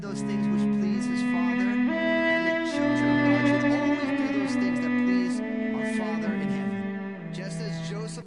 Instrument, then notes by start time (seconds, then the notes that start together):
cello
0.05 C#3 G#3
0.93 B3
1.89 E4
2.74 B2 D4
4.05 C#4
4.48 B3
5.37 A3
6.26 G3
7.21 E3